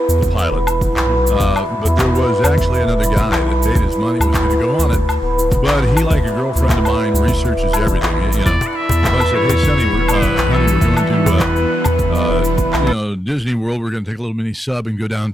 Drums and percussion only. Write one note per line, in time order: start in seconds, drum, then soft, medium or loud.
0.09 cabasa medium
0.23 kick loud
0.23 cabasa soft
0.39 cabasa soft
0.67 cabasa medium
0.67 low woodblock medium
0.81 kick loud
0.81 cabasa medium
0.97 clap medium
0.97 cabasa soft
1.27 cabasa medium
1.40 kick loud
1.40 cabasa medium
1.56 cabasa soft
1.56 low woodblock medium
1.86 cabasa medium
1.99 kick medium
1.99 clap medium
1.99 cabasa medium
2.15 cabasa soft
2.44 cabasa medium
2.44 low woodblock medium
2.58 kick loud
2.58 cabasa medium
2.74 cabasa soft
3.03 cabasa medium
3.17 kick loud
3.17 cabasa medium
3.32 clap medium
3.32 cabasa soft
3.32 low woodblock medium
3.62 cabasa medium
3.75 kick loud
3.75 cabasa medium
3.92 cabasa soft
4.21 cabasa medium
4.21 low woodblock medium
4.34 kick loud
4.34 clap medium
4.34 cabasa medium
4.50 cabasa soft
4.80 cabasa medium
4.93 kick loud
4.93 cabasa medium
5.09 cabasa soft
5.09 low woodblock medium
5.39 cabasa medium
5.52 kick loud
5.52 cabasa medium
5.68 clap medium
5.68 cabasa soft
5.97 cabasa medium
5.97 low woodblock medium
6.11 kick loud
6.11 cabasa medium
6.27 cabasa soft
6.56 cabasa medium
6.69 kick loud
6.69 clap medium
6.69 cabasa medium
6.85 cabasa soft
6.85 low woodblock medium
7.15 cabasa medium
7.28 kick loud
7.28 cabasa medium
7.45 cabasa soft
7.73 cabasa medium
7.73 low woodblock medium
7.87 kick loud
7.87 cabasa medium
8.03 clap medium
8.03 cabasa soft
8.32 cabasa medium
8.46 kick loud
8.46 cabasa medium
8.61 cajon bass medium
8.61 cabasa soft
8.89 cajon bass medium
8.89 cabasa medium
9.05 kick medium
9.05 clap medium
9.05 cabasa medium
9.20 cajon slap soft
9.20 cabasa soft
9.20 low woodblock medium
9.49 cajon bass loud
9.49 cabasa medium
9.63 kick loud
9.63 cabasa soft
9.80 cabasa soft
9.92 cajon slap soft
10.08 cabasa medium
10.08 low woodblock medium
10.22 kick loud
10.22 cabasa medium
10.38 cajon slap medium
10.38 clap medium
10.38 cabasa soft
10.68 cabasa medium
10.81 kick loud
10.81 cabasa medium
10.97 cabasa soft
10.97 low woodblock medium
11.26 cajon bass medium
11.26 cabasa medium
11.40 kick loud
11.40 clap medium
11.40 cabasa medium
11.56 cabasa soft
11.84 cajon bass medium
11.84 cabasa medium
11.84 low woodblock medium
11.99 kick loud
11.99 cabasa medium
12.15 cabasa soft
12.44 cabasa medium
12.58 kick loud
12.58 cabasa medium
12.73 clap medium
12.73 cabasa soft
12.73 low woodblock medium
12.87 cajon slap medium